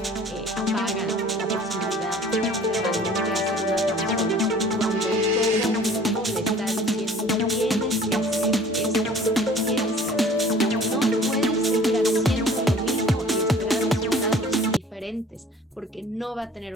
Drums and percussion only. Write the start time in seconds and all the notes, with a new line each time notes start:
0.05 shekere
0.15 shekere
0.26 shekere
0.35 shekere
0.47 shekere
0.56 shekere
0.67 shekere
0.77 shekere
0.88 shekere
0.98 shekere
1.09 shekere
1.18 shekere
1.29 shekere
1.40 shekere
1.50 shekere
1.60 shekere
1.71 shekere
1.82 shekere
1.91 shekere
2.01 shekere
2.12 shekere
2.22 shekere
2.32 shekere
2.44 shekere
2.54 shekere
2.64 shekere
2.74 shekere
2.85 shekere
2.93 shekere
3.05 shekere
3.15 shekere
3.25 shekere
3.36 shekere
3.47 shekere
3.57 shekere
3.67 shekere
3.78 shekere
3.87 shekere
3.98 shekere
4.08 shekere
4.18 shekere
4.29 shekere
4.39 shekere
4.50 shekere
4.60 shekere
4.71 shekere
4.81 shekere
4.90 shekere
5.01 shekere
5.12 shekere
5.23 shekere
5.33 shekere
5.43 shekere
5.53 shekere
5.64 snare, closed hi-hat, shekere
5.74 shekere
5.84 open hi-hat, shekere
5.94 closed hi-hat, shekere
6.05 snare, closed hi-hat, shekere
6.15 shekere
6.25 open hi-hat, shekere
6.36 closed hi-hat, shekere
6.46 snare, closed hi-hat, shekere
6.58 shekere
6.67 open hi-hat, shekere
6.77 closed hi-hat, shekere
6.88 snare, closed hi-hat, shekere
6.98 shekere
7.08 open hi-hat, shekere
7.19 closed hi-hat, shekere
7.29 snare, closed hi-hat, shekere
7.40 shekere
7.50 open hi-hat, shekere
7.60 closed hi-hat, shekere
7.71 snare, closed hi-hat, shekere
7.81 shekere
7.91 open hi-hat, shekere
8.02 closed hi-hat, shekere
8.12 snare, closed hi-hat, shekere
8.22 shekere
8.32 open hi-hat, shekere
8.43 closed hi-hat, shekere
8.53 snare, closed hi-hat, shekere
8.64 shekere
8.74 open hi-hat, shekere
8.84 closed hi-hat, shekere
8.94 snare, closed hi-hat, shekere
9.05 shekere
9.15 open hi-hat, shekere
9.25 closed hi-hat, shekere
9.36 snare, closed hi-hat, shekere
9.46 shekere
9.56 open hi-hat, shekere
9.67 closed hi-hat, shekere
9.77 snare, closed hi-hat, shekere
9.88 shekere
9.98 open hi-hat, shekere
10.08 closed hi-hat, shekere
10.19 snare, closed hi-hat, shekere
10.30 shekere
10.39 open hi-hat, shekere
10.50 closed hi-hat, shekere
10.60 snare, closed hi-hat, shekere
10.70 shekere
10.81 open hi-hat, shekere
10.91 closed hi-hat, shekere
11.02 snare, closed hi-hat, shekere
11.12 shekere
11.22 open hi-hat, shekere
11.33 closed hi-hat, shekere
11.43 snare, closed hi-hat, shekere
11.53 shekere
11.64 open hi-hat, shekere
11.74 closed hi-hat, shekere
11.84 snare, closed hi-hat, shekere
11.94 shekere
12.05 open hi-hat, shekere
12.15 closed hi-hat, shekere
12.26 kick, snare, closed hi-hat, shekere
12.36 shekere
12.46 snare, open hi-hat, shekere
12.57 closed hi-hat, shekere
12.67 kick, snare, closed hi-hat, shekere
12.78 shekere
12.88 snare, open hi-hat, shekere
12.98 closed hi-hat, shekere
13.08 kick, snare, closed hi-hat, shekere
13.19 shekere
13.29 snare, open hi-hat, shekere
13.39 closed hi-hat, shekere
13.50 kick, snare, closed hi-hat, shekere
13.60 shekere
13.71 snare, open hi-hat, shekere
13.81 closed hi-hat, shekere
13.91 kick, snare, closed hi-hat, shekere
14.02 shekere
14.12 snare, open hi-hat, shekere
14.22 closed hi-hat, shekere
14.32 kick, snare, closed hi-hat, shekere
14.43 shekere
14.53 snare, open hi-hat, shekere
14.64 closed hi-hat, shekere